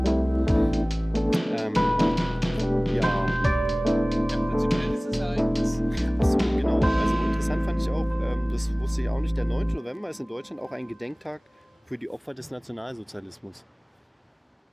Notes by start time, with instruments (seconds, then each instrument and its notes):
Already playing: analog synth bass C2
0.05 reed electric piano G3 A3 C4 E4, closed hi-hat
0.47 analog synth bass A1, reed electric piano A3 B3 D4 E4, kick, closed hi-hat
0.73 closed hi-hat
0.91 closed hi-hat
1.14 reed electric piano A3 B3 D4 A4, closed hi-hat
1.33 snare, closed hi-hat
1.58 closed hi-hat
1.75 analog synth bass E1, hammered dulcimer B4, snare, closed hi-hat
1.98 reed electric piano A3 B3 D4 E4, snare, closed hi-hat
2.17 snare, closed hi-hat
2.42 snare, closed hi-hat
2.58 reed electric piano B2 A3 D4, closed hi-hat
2.63 reed electric piano G4
2.86 snare
3.02 hammered dulcimer C5, snare, closed hi-hat
3.28 snare
3.44 hammered dulcimer D5, kick, closed hi-hat
3.69 closed hi-hat
3.85 reed electric piano A3 B3 D4 E4, closed hi-hat
4.11 closed hi-hat
4.29 closed hi-hat
4.52 reed electric piano A3 B3 D4 A4
4.71 snare, closed hi-hat
5.12 analog synth bass E1, closed hi-hat
5.36 reed electric piano A3 B3 D4 E4, closed hi-hat
5.55 closed hi-hat
5.97 analog synth bass B1, closed hi-hat
6.20 reed electric piano A3 B3 D4 G4, kick
6.39 snare, closed hi-hat
6.64 reed electric piano A3 B3 D4 E4
6.78 analog synth bass A1, reed electric piano G3 A3, kick, crash
6.83 reed electric piano C4 E4, hammered dulcimer C5